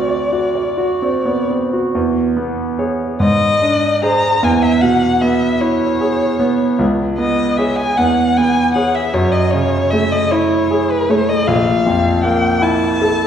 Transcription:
Already playing: D2 C4 F#4 D5
0.08 D5
0.33 F#4
0.56 D5
0.78 F#4
1.02 C4
1.25 B3
1.50 C4
1.73 F#4
1.95 E2
2.37 B3
2.79 G#4 C#5
3.20 G#2 D#5
3.62 D4
4.03 G#4 C5 A#5
4.43 E2 G#5
4.62 E5
4.82 B2 F#5
5.22 B3 E5
5.61 E4 C#5
6.01 G#4
6.39 B3
6.79 C#2
7.18 B3 D#5
7.57 G#4 C#5 E5
7.77 G#5
7.97 E2 F#5
8.37 B3 G#5
8.74 G#4 C#5 F#5
8.95 E5
9.14 F#2 C#5
9.32 D#5
9.51 C#3 C#5
9.91 A3 E5
10.12 D#5
10.31 E4 C#5
10.71 G#4
10.91 B4
11.10 A3 C#5
11.29 D#5
11.47 A#1 F5
11.86 F2
12.24 A#3 G5
12.62 E4 A5
13.02 A4

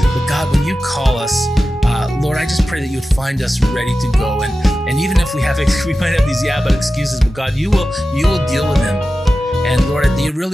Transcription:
0.03 E1 B4, kick, crash
0.29 open hi-hat
0.41 F#1
0.54 B4, kick, snare, closed hi-hat
0.80 open hi-hat
1.05 G#4, kick, closed hi-hat
1.14 A#4
1.20 G#4
1.31 E1, open hi-hat
1.57 kick, snare, closed hi-hat
1.83 B1, kick, open hi-hat
2.08 F#4, closed hi-hat
2.34 open hi-hat
2.47 D#2
2.59 kick, snare, closed hi-hat
2.85 open hi-hat
3.11 kick, closed hi-hat
3.36 B1, open hi-hat
3.62 B4, kick, snare, closed hi-hat
3.87 B1, open hi-hat
4.14 C#2 G#4, kick, closed hi-hat
4.39 open hi-hat
4.52 D#2
4.65 G#4, kick, snare, closed hi-hat
4.91 open hi-hat
5.15 C#5, kick, closed hi-hat
5.41 C#2, open hi-hat
5.67 kick, snare, closed hi-hat
5.92 F#1, open hi-hat
6.18 G#1 D#5, kick, closed hi-hat
6.44 open hi-hat
6.57 A#1
6.70 kick, snare, closed hi-hat
6.96 open hi-hat
7.21 kick, closed hi-hat
7.47 G#1, open hi-hat
7.72 C#5, kick, snare, closed hi-hat
7.98 D#2, open hi-hat
8.23 E1 E3 G#3 B3 D#4 B4 D#5, kick, closed hi-hat
8.49 B3 D#4 B4, open hi-hat
8.62 F#1 G#4
8.75 E3 G#3 B3 D#4 B4 D#5, kick, snare, closed hi-hat
9.01 B3 D#4 A#4 B4, open hi-hat
9.26 G#3 B3 D#4 B4, kick, closed hi-hat
9.30 B4
9.52 E1 B3 D#4 B4, open hi-hat
9.77 E3 G#3 B3 D#4 B4 C#5, kick, snare, closed hi-hat
10.02 B1 F#3 B3 D#4 A#4 B4, kick, open hi-hat

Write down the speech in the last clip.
but God, when you call us, uh, Lord, I just pray that you would find us ready to go, and and even if we have we might have these yeah but excuses, but God, you will you will deal with them. And Lord, the real